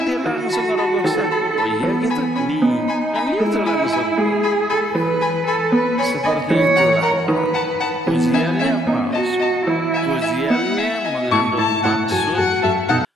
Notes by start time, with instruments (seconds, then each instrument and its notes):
Already playing: cello E4
0.26 viola D#3, cello F#4
0.52 violin A5 B5
0.78 violin A5 B5
1.05 viola D#3, cello A4
1.31 violin A5 B5
1.58 violin A5 B5
1.83 viola E3, cello B3
2.10 violin G#5 B5
2.35 cello C#4, violin G#5 B5
2.62 viola B3, cello D#4
2.88 violin G#5 B5
3.15 violin G#5 B5
3.40 viola G#3, cello E4
3.66 violin G#5 B5
3.92 violin G#5 B5
4.18 viola G#3, cello G#4
4.43 violin G#5 B5
4.70 cello A4, violin G#5 B5
4.95 viola E3, cello B4
5.21 violin G#5 B5
5.47 cello A4, violin G#5 B5
5.72 viola B3, cello B4
5.98 cello C#5, violin G#5 B5
6.23 cello D#5, violin G#5 B5
6.51 viola E3, cello C#5
6.76 violin F#5 A#5
7.02 cello A#4, violin F#5 A#5
7.29 viola D#3, cello B4
7.54 violin F#5 A5
7.80 violin F#5 A5
8.07 viola E3, cello B3
8.34 violin E5 G#5
8.60 cello C#4, violin E5 G#5
8.87 viola B3, cello D#4
9.12 cello F#4, violin D#5 A5
9.39 violin D#5 A5
9.67 viola E3, cello E4
9.94 violin E5 G#5
10.21 violin E5 G#5
10.50 viola B3, violin F#5
10.77 violin E5 G#5
11.04 violin D#5 G#5
11.31 cello A2, viola E4, violin A4 C#6
11.57 cello A2, viola E4, violin A4 A5
11.84 cello A2, viola E4, violin A4 F#5
12.11 cello F#2, viola F#4, violin A4 G#5
12.37 cello F#2, viola F#4, violin A4 F#5
12.62 cello F#2, viola F#4, violin A4 E5
12.89 cello B2, viola D#4, violin A4 F#5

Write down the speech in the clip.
dia langsung ngerogoh saku. Oh iya gitu. Nih kan gitu langsung tuh. Seperti itulah orang. Pujiannya palsu. Pujiannya mengandung maksud